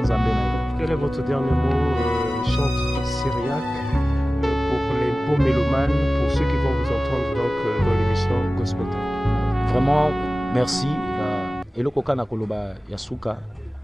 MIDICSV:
0, 0, Header, 1, 6, 480
1, 0, Start_track
1, 0, Key_signature, 3, "minor"
1, 0, Tempo, 967742
1, 27, Time_signature, 4, 2, 24, 8
1, 5766, End_track
2, 0, Start_track
2, 0, Title_t, "Violin section"
2, 0, Program_c, 0, 48
2, 984, Note_on_c, 0, 83, 94
2, 1209, Note_off_c, 0, 83, 0
2, 1231, Note_on_c, 0, 87, 93
2, 1467, Note_on_c, 0, 83, 87
2, 1469, Note_off_c, 0, 87, 0
2, 1707, Note_off_c, 0, 83, 0
2, 1712, Note_on_c, 0, 81, 78
2, 2050, Note_off_c, 0, 81, 0
2, 5766, End_track
3, 0, Start_track
3, 0, Title_t, "Flugelhorn"
3, 0, Program_c, 1, 56
3, 48, Note_on_c, 1, 66, 104
3, 363, Note_off_c, 1, 66, 0
3, 525, Note_on_c, 1, 66, 89
3, 1456, Note_off_c, 1, 66, 0
3, 2198, Note_on_c, 1, 69, 109
3, 2653, Note_off_c, 1, 69, 0
3, 2678, Note_on_c, 1, 73, 114
3, 2896, Note_off_c, 1, 73, 0
3, 2916, Note_on_c, 1, 73, 100
3, 3135, Note_off_c, 1, 73, 0
3, 3154, Note_on_c, 1, 71, 94
3, 3399, Note_on_c, 1, 73, 100
3, 3406, Note_off_c, 1, 71, 0
3, 3633, Note_off_c, 1, 73, 0
3, 3647, Note_on_c, 1, 71, 91
3, 3881, Note_on_c, 1, 69, 112
3, 3889, Note_off_c, 1, 71, 0
3, 4220, Note_off_c, 1, 69, 0
3, 4360, Note_on_c, 1, 68, 94
3, 4724, Note_on_c, 1, 66, 79
3, 4732, Note_off_c, 1, 68, 0
3, 5316, Note_off_c, 1, 66, 0
3, 5320, Note_on_c, 1, 66, 88
3, 5766, Note_off_c, 1, 66, 0
3, 5766, End_track
4, 0, Start_track
4, 0, Title_t, "Grand piano"
4, 0, Program_c, 2, 0
4, 0, Control_c, 2, 64, 127
4, 19, Note_on_c, 2, 59, 59
4, 34, Control_c, 2, 64, 0
4, 117, Control_c, 2, 64, 127
4, 259, Note_off_c, 2, 59, 0
4, 267, Note_on_c, 2, 59, 56
4, 502, Note_off_c, 2, 59, 0
4, 509, Note_on_c, 2, 59, 56
4, 742, Note_off_c, 2, 59, 0
4, 749, Note_on_c, 2, 59, 55
4, 983, Note_off_c, 2, 59, 0
4, 990, Note_on_c, 2, 59, 54
4, 1224, Note_off_c, 2, 59, 0
4, 1231, Note_on_c, 2, 59, 48
4, 1466, Note_off_c, 2, 59, 0
4, 1473, Note_on_c, 2, 59, 53
4, 1706, Note_off_c, 2, 59, 0
4, 1714, Note_on_c, 2, 59, 52
4, 1943, Note_off_c, 2, 59, 0
4, 1954, Control_c, 2, 64, 0
4, 1958, Note_on_c, 2, 61, 73
4, 2051, Control_c, 2, 64, 127
4, 2191, Note_off_c, 2, 61, 0
4, 2199, Note_on_c, 2, 61, 51
4, 2426, Note_off_c, 2, 61, 0
4, 2433, Note_on_c, 2, 61, 51
4, 2666, Note_off_c, 2, 61, 0
4, 2673, Note_on_c, 2, 61, 59
4, 2903, Note_off_c, 2, 61, 0
4, 2913, Control_c, 2, 64, 0
4, 2913, Note_on_c, 2, 61, 70
4, 2999, Control_c, 2, 64, 127
4, 3160, Note_on_c, 2, 68, 49
4, 3385, Note_off_c, 2, 61, 0
4, 3393, Note_on_c, 2, 61, 47
4, 3623, Note_off_c, 2, 68, 0
4, 3631, Note_on_c, 2, 68, 54
4, 3856, Note_off_c, 2, 61, 0
4, 3862, Note_off_c, 2, 68, 0
4, 3868, Note_on_c, 2, 54, 68
4, 3873, Control_c, 2, 64, 0
4, 3968, Control_c, 2, 64, 127
4, 4115, Note_on_c, 2, 61, 52
4, 4349, Note_off_c, 2, 54, 0
4, 4356, Note_on_c, 2, 54, 54
4, 4583, Note_off_c, 2, 61, 0
4, 4590, Note_on_c, 2, 61, 53
4, 4822, Note_off_c, 2, 54, 0
4, 4830, Note_on_c, 2, 54, 55
4, 5065, Note_off_c, 2, 61, 0
4, 5072, Note_on_c, 2, 61, 48
4, 5306, Note_off_c, 2, 54, 0
4, 5313, Note_on_c, 2, 54, 50
4, 5548, Note_off_c, 2, 61, 0
4, 5555, Note_on_c, 2, 61, 44
4, 5766, Note_off_c, 2, 54, 0
4, 5766, Note_off_c, 2, 61, 0
4, 5766, End_track
5, 0, Start_track
5, 0, Title_t, "French horn section"
5, 0, Program_c, 3, 60
5, 0, Note_on_c, 3, 54, 72
5, 0, Note_on_c, 3, 66, 69
5, 20, Note_on_c, 3, 51, 70
5, 21, Note_on_c, 3, 59, 73
5, 21, Note_on_c, 3, 71, 82
5, 975, Note_off_c, 3, 71, 0
5, 983, Note_on_c, 3, 73, 86
5, 1924, Note_off_c, 3, 51, 0
5, 1925, Note_off_c, 3, 59, 0
5, 1926, Note_off_c, 3, 54, 0
5, 1935, Note_off_c, 3, 73, 0
5, 1951, Note_on_c, 3, 49, 76
5, 1952, Note_on_c, 3, 54, 70
5, 1955, Note_on_c, 3, 57, 68
5, 1957, Note_on_c, 3, 69, 85
5, 2887, Note_off_c, 3, 66, 0
5, 2899, Note_off_c, 3, 49, 0
5, 2900, Note_off_c, 3, 54, 0
5, 2901, Note_off_c, 3, 57, 0
5, 2903, Note_off_c, 3, 69, 0
5, 2906, Note_on_c, 3, 49, 70
5, 2907, Note_on_c, 3, 53, 61
5, 2908, Note_on_c, 3, 65, 70
5, 2908, Note_on_c, 3, 68, 81
5, 3857, Note_off_c, 3, 53, 0
5, 3858, Note_off_c, 3, 65, 0
5, 3858, Note_off_c, 3, 68, 0
5, 3874, Note_on_c, 3, 57, 71
5, 3875, Note_on_c, 3, 66, 86
5, 3876, Note_on_c, 3, 54, 67
5, 5766, Note_off_c, 3, 49, 0
5, 5766, Note_off_c, 3, 54, 0
5, 5766, Note_off_c, 3, 57, 0
5, 5766, Note_off_c, 3, 66, 0
5, 5766, End_track
6, 0, Start_track
6, 0, Title_t, "Fingered electric bass"
6, 0, Program_c, 4, 33
6, 22, Note_on_c, 4, 35, 103
6, 604, Note_off_c, 4, 35, 0
6, 746, Note_on_c, 4, 39, 85
6, 1087, Note_off_c, 4, 39, 0
6, 1224, Note_on_c, 4, 35, 82
6, 1686, Note_off_c, 4, 35, 0
6, 1947, Note_on_c, 4, 37, 91
6, 2527, Note_off_c, 4, 37, 0
6, 2671, Note_on_c, 4, 38, 80
6, 2892, Note_off_c, 4, 38, 0
6, 2911, Note_on_c, 4, 37, 110
6, 3132, Note_off_c, 4, 37, 0
6, 3143, Note_on_c, 4, 37, 89
6, 3605, Note_off_c, 4, 37, 0
6, 3863, Note_on_c, 4, 30, 98
6, 4445, Note_off_c, 4, 30, 0
6, 4587, Note_on_c, 4, 33, 85
6, 5527, Note_off_c, 4, 33, 0
6, 5766, End_track
0, 0, End_of_file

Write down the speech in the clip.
nzambe na ye. Quel est votre dernier mot euh, chantre syriaque pour les bons mélomanes pour ceux qui vont vous entendre donc euh, dans l'émission gospel time. Bon vraiment merci. La eloko kaka na koloba ya suka.